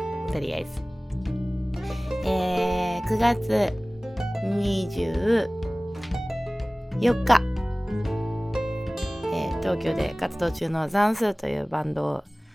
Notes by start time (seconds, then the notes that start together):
Already playing: E2 A2 C#4 A4
0.00 G4
0.12 C#4
0.28 E1 E3 G#3 D4, kick
0.61 D4
0.77 E3, kick
1.10 B1
1.25 B1 E3 D4, kick
1.74 E3 G4, kick
1.90 D5
2.07 D4 C5
2.23 D2 D3 A4, kick
2.40 D5
2.56 C4 A4
2.71 D3, kick
3.03 A1 F#4
3.20 A1 D3, kick
3.68 D3, kick
4.03 C4
4.17 A1 A2 F#5, kick
4.35 E5
4.51 G4
4.65 A2, kick
4.98 E2 A4
5.14 E2 A2, kick
5.63 C#3, kick
5.96 D3
6.11 E1 E3 F#5, kick
6.30 E5
6.46 G#4
6.60 E3, kick
6.91 B1 B4
7.08 B1 E3 C#5, kick
7.26 B4
7.56 F#1 F#3, kick
7.87 G#1 G#3
8.04 A1 A2 C#4 E4 G4 A4, kick
8.54 A2 C5, kick
8.86 E2 E4
8.97 G4
9.02 E2 A2 E4, kick
9.23 A4
9.51 B2 E4, kick
9.86 C#3 E4
10.00 D2 D3 F#4, kick
10.33 D4
10.48 D3, kick